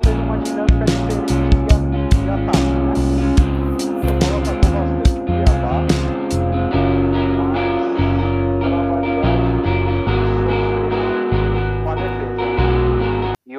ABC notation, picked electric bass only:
X:1
M:4/4
L:1/16
Q:"Swing 16ths" 1/4=72
K:Gblyd
V:1 name="Picked electric bass" clef=bass
B,,,2 z B,,,3 C,,2 D,,2 A,,,2 C,,2 C,,2 | D,,2 z D,,3 E,,2 z F,, C,, E,, D,, z F,,,2 | G,,,4- G,,, z G,,,6 B,,,2 G,,,2 | A,,,4- A,,, z A,,,6 _C,,2 A,,,2 |]